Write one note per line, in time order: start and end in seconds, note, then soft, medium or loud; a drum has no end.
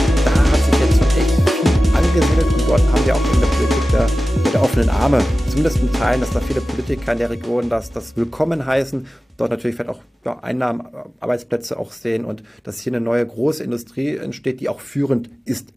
0.00 4.79 D#4 medium
0.00 4.79 E4 medium
0.00 10.75 F#4 medium
0.00 10.75 B4 medium
0.00 10.80 C#5 medium
0.00 10.80 C#6 medium
0.08 0.34 G#1 medium
0.08 ride soft
0.17 snare soft
0.17 closed hi-hat medium
0.17 ride medium
0.26 snare soft
0.35 0.99 C#2 loud
0.35 kick loud
0.35 closed hi-hat medium
0.35 ride medium
0.45 snare medium
0.45 closed hi-hat soft
0.54 snare soft
0.54 closed hi-hat medium
0.54 open hi-hat medium
0.64 ride soft
0.72 snare loud
0.72 closed hi-hat medium
0.72 ride medium
0.82 snare soft
0.91 kick medium
0.91 closed hi-hat medium
0.91 ride medium
1.01 1.30 G#1 medium
1.01 snare soft
1.10 closed hi-hat medium
1.10 ride medium
1.20 snare soft
1.28 1.37 B1 loud
1.28 closed hi-hat medium
1.28 ride medium
1.38 1.46 E2 medium
1.46 snare loud
1.46 closed hi-hat medium
1.46 ride medium
1.56 snare soft
1.66 1.75 C#2 medium
1.66 snare loud
1.66 closed hi-hat medium
1.66 ride medium
1.76 kick medium
1.76 closed hi-hat soft
1.85 2.48 C#2 loud
1.85 kick loud
1.85 closed hi-hat medium
1.85 ride medium
1.94 snare soft
2.03 snare soft
2.03 closed hi-hat medium
2.03 ride medium
2.21 snare loud
2.21 closed hi-hat medium
2.21 ride medium
2.31 kick medium
2.31 snare soft
2.40 open hi-hat medium
2.40 ride medium
2.50 2.76 G#1 medium
2.50 ride soft
2.59 closed hi-hat medium
2.59 ride medium
2.69 snare soft
2.69 ride soft
2.78 3.04 G#1 medium
2.78 kick medium
2.78 closed hi-hat medium
2.78 ride medium
2.88 closed hi-hat soft
2.96 snare loud
2.96 closed hi-hat medium
2.96 ride medium
3.06 3.32 G#1 medium
3.06 ride soft
3.14 snare soft
3.14 closed hi-hat medium
3.14 ride medium
3.25 snare soft
3.33 3.97 C#2 loud
3.33 kick loud
3.33 closed hi-hat medium
3.33 ride medium
3.43 snare medium
3.43 closed hi-hat soft
3.52 snare soft
3.52 closed hi-hat medium
3.52 open hi-hat medium
3.62 ride soft
3.71 snare loud
3.71 closed hi-hat medium
3.71 ride medium
3.80 snare soft
3.89 kick medium
3.89 closed hi-hat medium
3.89 ride medium
3.99 4.28 G#1 medium
3.99 snare soft
4.08 closed hi-hat medium
4.08 ride medium
4.18 snare soft
4.27 4.35 B1 medium
4.27 closed hi-hat medium
4.27 ride medium
4.36 4.44 E2 medium
4.45 snare loud
4.45 closed hi-hat medium
4.45 ride medium
4.55 4.63 F#2 loud
4.55 snare soft
4.64 snare medium
4.64 closed hi-hat medium
4.64 ride medium
4.72 kick medium
4.72 closed hi-hat soft
4.82 5.46 C#2 medium
4.82 10.75 B3 medium
4.82 10.75 C#4 medium
4.82 kick loud
4.82 closed hi-hat medium
4.82 ride medium
4.92 snare soft
5.00 snare soft
5.00 closed hi-hat medium
5.00 ride medium
5.19 snare loud
5.19 closed hi-hat medium
5.19 ride medium
5.29 kick medium
5.29 snare soft
5.38 open hi-hat medium
5.38 ride medium
5.48 5.74 G#1 medium
5.48 ride soft
5.57 closed hi-hat medium
5.57 ride medium
5.67 snare soft
5.67 ride soft
5.75 6.02 G#1 medium
5.75 kick medium
5.75 closed hi-hat medium
5.75 ride medium
5.85 snare soft
5.94 snare loud
5.94 closed hi-hat medium
5.94 ride medium
6.04 6.30 G#1 medium
6.04 ride soft
6.13 snare soft
6.13 closed hi-hat medium
6.13 ride medium
6.22 snare soft
6.32 6.96 C#2 loud
6.32 kick loud
6.32 closed hi-hat medium
6.32 ride medium
6.41 snare medium
6.41 closed hi-hat soft
6.50 snare soft
6.50 closed hi-hat medium
6.50 open hi-hat medium
6.60 ride soft
6.69 snare loud
6.69 closed hi-hat medium
6.69 ride medium
6.79 snare soft
6.87 kick medium
6.87 closed hi-hat medium
6.87 ride medium
6.97 7.26 G#1 medium
6.97 snare soft
7.06 closed hi-hat medium
7.06 ride medium
7.16 snare soft
7.25 7.33 B1 medium
7.25 closed hi-hat medium
7.25 ride medium
7.35 7.43 E2 medium
7.43 snare loud
7.43 closed hi-hat medium
7.43 ride medium
7.53 snare soft
7.62 7.71 C#2 medium
7.62 snare loud
7.62 closed hi-hat medium
7.62 ride medium
7.72 kick medium
7.72 closed hi-hat soft
7.81 8.45 C#2 loud
7.81 kick loud
7.81 closed hi-hat medium
7.81 ride medium
7.90 snare soft
7.99 snare soft
7.99 closed hi-hat medium
7.99 ride medium
8.18 snare loud
8.18 closed hi-hat medium
8.18 ride medium
8.28 kick medium
8.28 snare soft
8.36 open hi-hat medium
8.36 ride medium
8.46 8.72 G#1 medium
8.46 ride soft
8.55 closed hi-hat medium
8.55 ride medium
8.64 snare soft
8.64 ride soft
8.74 9.01 G#1 medium
8.74 kick medium
8.74 closed hi-hat medium
8.74 ride medium
8.84 closed hi-hat soft
8.93 snare loud
8.93 closed hi-hat medium
8.93 ride medium
9.02 9.28 G#1 medium
9.02 ride soft
9.11 snare soft
9.11 closed hi-hat medium
9.11 ride medium
9.20 snare soft
9.30 9.94 C#2 loud
9.30 kick loud
9.30 closed hi-hat medium
9.30 ride medium
9.40 snare medium
9.40 closed hi-hat soft
9.48 snare medium
9.48 snare soft
9.48 closed hi-hat medium
9.48 open hi-hat medium
9.53 snare medium
9.53 closed hi-hat medium
9.58 snare medium
9.58 closed hi-hat medium
9.58 ride soft
9.62 snare medium
9.62 closed hi-hat medium
9.67 snare loud
9.67 closed hi-hat medium
9.67 ride medium
9.77 snare soft
9.86 kick medium
9.86 closed hi-hat medium
9.86 ride medium
9.96 10.22 G#1 medium
9.96 snare soft
10.04 snare loud
10.04 closed hi-hat medium
10.04 ride medium
10.13 snare soft
10.13 snare loud
10.13 ride medium
10.22 snare medium
10.22 closed hi-hat medium
10.22 ride medium
10.33 snare medium
10.33 ride medium
10.42 10.50 C#2 medium
10.42 snare medium
10.42 snare loud
10.42 closed hi-hat medium
10.42 ride medium
10.51 kick medium
10.51 snare soft
10.60 10.69 F#2 medium
10.60 snare medium
10.60 closed hi-hat medium
10.60 ride medium
10.65 snare medium
10.65 closed hi-hat medium
10.70 snare medium
10.70 closed hi-hat medium
10.70 ride soft
10.74 snare medium
10.74 closed hi-hat medium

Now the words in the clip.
da hat sich jetzt schon echt viel angesiedelt und dort haben wir auch eben eine Politik der, der, der offenen Arme. Zumindest in Teilen, dass da viele Politiker in der Region das, das willkommen heißen, dort natürlich vielleicht auch ja, Einnahmen, Arbeitsplätze auch sehen und dass hier eine neue große Industrie entsteht, die auch führend ist